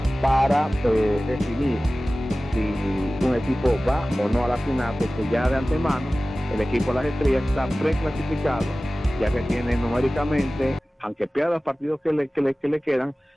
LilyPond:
<<
  \new Staff \with { instrumentName = "Distorted electric guitar" } { \clef bass \time 4/4 \key g \major \tempo 4 = 134 <c g>4 <c a>8 <g, d>8 <g, d>4 <g, e>8 <g, d>8 | <e, b,>4 <e, cis>8 <g, d>8 <g, d>4 <g, e>8 <g, d>8 | <c g>4 <c a>8 <g, d>8 <g, d>4 <g, e>8 <g, d>8 | <e, b,>4 <e, cis>8 <g, d>8 <g, d>4 <g, e>8 <g, d>8 |
<c g>4 <c a>8 <g, d>8 <g, d>4 <g, e>8 <g, d>8 | <e, b,>4 <e, cis>8 <g, d>8 <g, d>4 <g, e>8 <g, d>8 | }
  \new Staff \with { instrumentName = "Fingered electric bass" } { \clef bass \time 4/4 \key g \major c,4 g,8 g,,8 g,,4 g,,8 dis,8 | e,,8 e,,8 fis,,8 g,,8 g,,8 g,,8 g,,8 b,,8 | c,4 g,8 g,,8 g,,4 g,,8 dis,8 | e,,8 e,,8 a,,8 g,,8 g,,8 g,,8 g,,8 g,,8 |
c,4 g,8 g,,8 g,,4 g,,8 g,,8 | e,,8 e,,8 fis,,8 g,,8 g,,8 g,,8 g,,8 g,,8 | }
  \new DrumStaff \with { instrumentName = "Drums" } \drummode { \time 4/4 <hh bd>8 <hh bd>8 <hh sn>8 <hh bd>8 hh8 hh8 <hh sn>8 hh8 | <hh bd>8 <hh bd>8 <hh sn>8 <hh bd>8 hh8 hh8 <hh sn>8 hh8 | <hh bd>8 <hh bd>8 <hh sn>8 <hh bd>8 hh8 hh8 <hh sn>8 hh8 | <hh bd>8 <hh bd>8 <hh sn>8 <hh bd>8 hh8 hh8 <hh sn>8 hh8 |
<hh bd>8 <hh bd>8 <hh sn>8 <hh bd>8 hh8 hh8 <hh sn>8 hh8 | <hh bd>8 <hh bd>8 <hh sn>8 <hh bd>8 hh8 hh8 <hh sn>8 hh8 | }
>>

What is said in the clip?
para eh, definir si un equipo va o no a la final, porque ya de antemano el equipo de las estrellas está preclasificado, ya que tiene numéricamente, aunque pierda los partidos que le, que le, que le quedan,